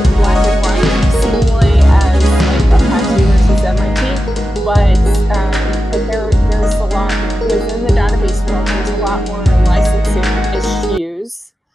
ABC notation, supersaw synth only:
X:1
M:4/4
L:1/16
Q:"Swing 16ths" 1/4=153
K:F#
V:1 name="Supersaw synth"
[Fcdga]3 [Fcdgc']2 z2 [Fcdgc']4 [Fcdgc'] z4 | [CGBde]3 [GB]4 [CGBde] z3 [CGBde]2 [CGBde]3 | z16 | z16 |
z16 | z16 | z16 |]